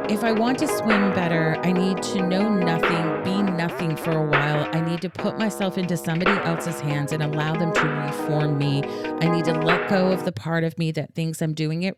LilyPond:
<<
  \new Staff \with { instrumentName = "Synth keys" } { \clef bass \time 4/4 \key gis \minor \tempo 4 = 140 gis,8 b,8 dis8 gis8 b8 gis8 dis8 b,8 | gis,8 b,8 dis8 gis8 b8 gis8 dis8 b,8 | r1 | r1 |
gis,8 b,8 dis8 gis8 b8 gis8 dis8 b,8 | gis,8 b,8 dis8 gis8 b8 gis8 dis8 b,8 | }
  \new Staff \with { instrumentName = "808-style bass" } { \clef bass \time 4/4 \key gis \minor gis,,8 dis16 gis,,8 gis,16 gis,,4 gis,,4 r8 | gis,,4.~ gis,,16 a,,8 gis,,8 gis,8 gis,,8 gis,16 | cis,8 cis16 cis,8 cis16 cis,4 gis,4 r8 | cis,2~ cis,8. e,8 cis,8. |
r1 | r1 | }
  \new DrumStaff \with { instrumentName = "Drums" } \drummode { \time 4/4 hh8 hh16 hh16 \tuplet 3/2 { hh16 hh16 hh16 hh16 r16 r16 } <hc sn>8. hh16 r8 hh8 | hh8 hh8 hh8 hh8 \tuplet 3/2 { hh16 hh16 hh16 <hc sn>16 r16 r16 } r8 hh8 | hh8 hh16 hh16 \tuplet 3/2 { hh16 hh16 hh16 hh16 r16 r16 } <hc sn>8. hh16 r8 hh8 | hh8 hh8 hh8 hh8 hh32 hh32 hh32 hh32 <hc sn>8 r8 hho8 |
hh8 hh16 hh16 \tuplet 3/2 { hh16 hh16 hh16 hh16 r16 r16 } <hc sn>8. hh16 r8 hh8 | hh8 hh8 hh8 hh8 \tuplet 3/2 { hh16 hh16 hh16 <hc sn>16 r16 r16 } r8 hh8 | }
>>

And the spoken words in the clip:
if i want to swim better i need to know nothing be nothing for a while. I need to put myself into somebody else's hands and allow them to reform me. I need to let go of the part of me that thinks i'm doing it